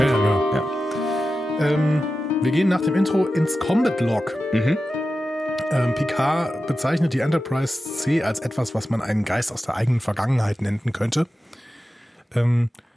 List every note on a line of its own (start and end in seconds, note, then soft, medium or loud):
0.00 0.94 A#3 medium
0.00 1.75 C4 medium
0.00 0.63 D#4 medium
0.00 1.49 D#4 medium
0.00 0.13 G4 medium
0.00 1.74 G4 medium
0.00 1.73 A#4 medium
0.14 2.67 F4 medium
0.14 1.44 C6 medium
0.41 2.76 G4 medium
0.66 1.76 D#4 medium
0.94 4.16 A#3 medium
1.49 2.08 D#4 medium
1.75 4.75 C4 medium
1.75 2.28 D4 medium
2.02 2.36 D4 medium
2.30 2.82 D#4 medium
2.80 4.93 D#4 medium
2.80 3.30 A4 medium
3.09 3.86 G4 medium
3.32 3.82 A#4 medium
3.60 6.13 F4 medium
3.82 4.36 C5 medium
3.86 5.76 G4 medium
4.34 4.75 D5 medium
4.40 4.72 A4 medium
4.66 6.78 A#4 medium
4.75 4.91 D5 medium
4.90 5.48 D#4 medium
4.90 7.21 D#5 medium
5.48 7.85 D#4 medium
5.77 6.63 G4 medium
6.34 8.86 F4 soft
6.63 7.89 G4 medium
7.22 7.59 A4 medium
7.53 7.93 A#4 soft
7.85 11.68 D#4 soft
7.89 11.72 G4 soft
7.94 11.76 A#4 soft
7.94 11.80 D#5 soft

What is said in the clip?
Ja, ja, genau. Ja. Ähm, wir gehen nach dem Intro ins Combat Log. Mhm. Ähm, Picard bezeichnet die Enterprise C als etwas, was man einen Geist aus der eigenen Vergangenheit nennen könnte. Ähm,